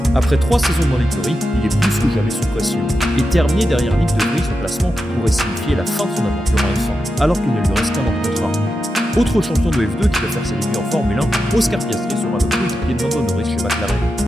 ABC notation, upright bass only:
X:1
M:4/4
L:1/16
Q:"Swing 16ths" 1/4=101
K:Db
V:1 name="Upright bass" clef=bass
D,,2 z D,,2 z D,, z4 A,,,2 z A,,, z | z3 D,,2 z D,,3 F,, A,,, A,,, z4 | F,,2 z F,,2 z F,, z4 C,,2 z C,, z | z3 F,,2 z F,,3 A,, z4 A,, z |
E,,2 z E,,2 z E,, z4 B,,,2 z B,,, z | z3 E,,2 z E,,3 G,, E,,3 B,,, z D,, |]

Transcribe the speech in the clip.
après trois saisons dans l'écurie, il est plus que jamais sous pression. Et terminer derrière Nick De Vries au classement pourrait signifier la fin de son aventure en F1, alors qu'il ne lui reste qu'un an de contrat. Autre champion de F2 qui va faire ses débuts en Formule 1, Oscar Piastri sera le coéquipier de Lando Norris chez McLaren.